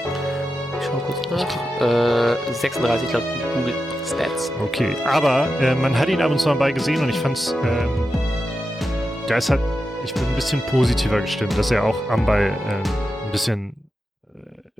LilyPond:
<<
  \new Staff \with { instrumentName = "Violin section" } { \time 4/4 \key cis \minor \tempo 4 = 89 cis''8 cis''8 b'4 a'4 cis''4 | e''8 dis''8 cis''4 b'4 e''4 | cis''8 cis''8 b'4 b'4 b'4 | e''8 dis''8 cis''4 b'4 e''4 |
cis''8 cis''8 b'4 a'4 cis''4 | }
  \new Staff \with { instrumentName = "Grand piano" } { \time 4/4 \key cis \minor <fis' gis' a' cis''>8. r16 <fis' gis' a' cis''>8. r16 <fis' a' dis'' gis''>8. r16 <fis' gis' a' cis''>8. r16 | <cis' e' gis' b'>8. r16 <cis' e' gis' b'>8. r16 <cis' e' gis' cis''>8. r16 <cis' e' gis' cis''>8. r16 | <b e' gis' b'>8. r16 <b e' gis' b'>8. r16 <b e' gis' b'>8. r16 <b e' gis' cis''>8. r16 | <cis' e' a' b'>8. r16 <cis' e' a' cis''>8. r16 <cis' e' a' b'>8. r16 <cis' e' a' b'>8. r16 |
<cis' fis' gis' a'>8. r16 <cis' fis' gis' a'>8. r16 <cis' fis' b' gis''>8. r16 <cis' fis' gis' a'>8. r16 | }
  \new Staff \with { instrumentName = "Grand piano" } { \clef bass \time 4/4 \key cis \minor <fis,, fis,>1 | <e, e>1 | <e, e>1 | <a,, a,>1 |
<fis,, fis,>1 | }
  \new DrumStaff \with { instrumentName = "Drums" } \drummode { \time 4/4 r4 r4 r4 r4 | r4 r4 r4 r4 | r4 r4 sn16 sn16 tommh8 r16 toml16 tomfh16 tomfh16 | bd4 <hc bd sn>4 bd4 <hc bd sn>4 |
bd4 <hc bd sn>4 bd4 <hc bd sn>4 | }
>>